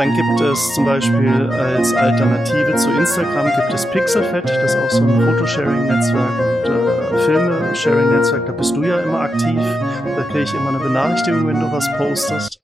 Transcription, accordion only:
0.02 0.36 A#5 loud
0.36 0.53 C#6 loud
0.52 0.67 C6 medium
0.69 0.91 A#5 medium
1.01 1.14 C5 loud
1.13 1.18 C#5 medium
1.26 1.37 A#4 medium
1.50 1.63 D#5 loud
1.63 1.75 C#5 medium
1.74 1.99 D#5 medium
1.97 2.11 F5 loud
2.11 2.23 D#5 medium
2.22 2.48 C#5 medium
2.49 2.73 C5 loud
2.73 2.97 A#4 medium
2.97 3.10 C5 loud
3.11 3.21 C#5 medium
3.23 3.47 D#5 medium
3.46 3.58 F5 loud
3.59 3.70 D#5 loud
3.71 3.93 C#5 medium
3.96 4.08 C5 loud
4.08 4.19 A#4 medium
4.20 4.31 C#5 medium
4.46 4.92 C5 medium
4.93 4.98 C5 loud
5.07 5.17 C#5 medium
5.19 5.40 A#4 medium
5.43 5.53 D#5 loud
5.54 5.59 C#5 medium
5.66 5.90 D#5 medium
5.89 6.02 F5 loud
6.02 6.13 D#5 medium
6.14 6.39 C#5 medium
6.38 6.63 C5 medium
6.63 6.88 A#4 medium
6.87 6.99 C5 loud
7.00 7.10 C#5 medium
7.11 7.36 A#4 medium
7.35 7.47 D#5 loud
7.50 7.61 C#5 medium
7.61 7.86 C5 medium
7.84 8.30 A#4 medium
8.82 8.95 C#5 loud
8.95 9.07 C5 medium
9.07 9.32 C#5 medium
9.32 9.45 D#5 medium
9.44 9.50 F5 medium
9.57 9.82 D#5 medium
9.81 9.94 C#5 loud
9.94 9.99 C5 medium
10.05 10.28 C#5 medium
10.30 10.37 C#5 medium
10.35 10.43 C5 medium
10.46 10.81 C#5 loud
10.81 11.06 D#5 loud
11.04 11.29 F5 medium
11.31 11.41 D#5 loud
11.54 11.76 F#5 medium
11.80 11.92 F5 loud
11.93 12.15 D#5 medium
12.17 12.19 C#5 medium
12.17 12.21 D#5 medium
12.22 12.28 C#5 medium
12.29 12.40 F5 medium

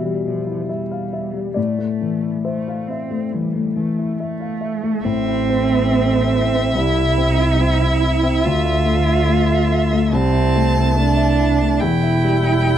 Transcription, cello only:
0.00 0.26 E3 soft
0.26 0.72 F3 soft
0.71 1.57 G3 soft
1.56 2.35 A3 soft
2.44 2.89 A3 soft
2.87 3.34 C4 soft
3.32 3.77 G3 soft
3.75 4.18 A3 soft
4.19 5.06 A3 medium
5.05 6.74 C4 medium
6.75 8.45 E4 medium
8.44 10.14 F4 medium
10.13 10.97 C4 medium
10.98 11.82 D4 medium
11.80 12.77 E4 medium

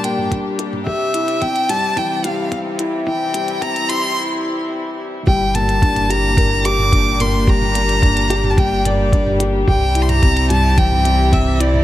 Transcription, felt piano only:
0.00 0.88 G3 loud
0.00 0.04 A#3 medium
0.00 0.20 A#3 medium
0.00 0.32 D4 medium
0.00 0.59 G4 medium
0.32 0.58 D4 medium
0.59 0.75 G4 medium
0.87 1.13 G4 medium
1.14 1.40 E4 medium
1.42 1.57 C4 medium
1.69 1.85 G3 medium
1.97 2.12 E3 medium
2.24 2.51 G3 medium
2.52 2.78 C4 medium
2.79 3.06 E4 loud
3.07 3.22 E3 loud
3.34 3.50 G3 medium
3.62 3.88 C4 medium
3.89 4.05 E4 medium
5.27 5.43 G3 loud
5.55 5.70 A#3 medium
5.82 6.08 D4 medium
6.10 6.25 G4 medium
6.37 6.63 A#4 medium
6.65 6.91 G4 medium
6.92 7.08 D4 medium
7.20 7.35 A#3 medium
7.48 7.63 G3 medium
7.75 8.01 A#3 medium
8.02 8.29 D4 medium
8.30 8.56 G4 loud
8.57 8.73 G3 loud
8.85 9.01 A#3 medium
9.12 9.38 D4 medium
9.40 9.56 G4 medium
9.68 9.94 G4 medium
9.95 10.21 E4 medium
10.22 10.38 C4 medium
10.50 10.66 G3 medium
10.77 10.93 E3 medium
11.05 11.31 G3 medium
11.32 11.58 C4 medium
11.59 11.84 E4 loud

